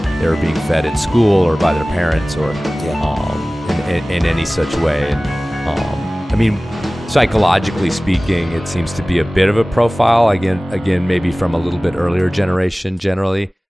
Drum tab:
CC |----------------|----------------|----------------|--------------x-|
HH |o---o---o---o---|o---o---o---o---|o---o---o---o---|o---o-----------|
SD |---oo-------o---|---oo-------o---|---oo-------o---|---oo---o-ooo---|
BD |o------oo-------|o------oo-------|o------oo-------|o------oo-----o-|

CC |----------------|----------------|
HH |----------------|----------------|
SD |----------------|----------------|
BD |----------------|----------------|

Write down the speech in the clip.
they were being fed in school or by their parents or yeah. um in, in, in any such way. And um, I mean psychologically speaking, it seems to be a bit of a profile again, again, maybe from a little bit earlier generation generally,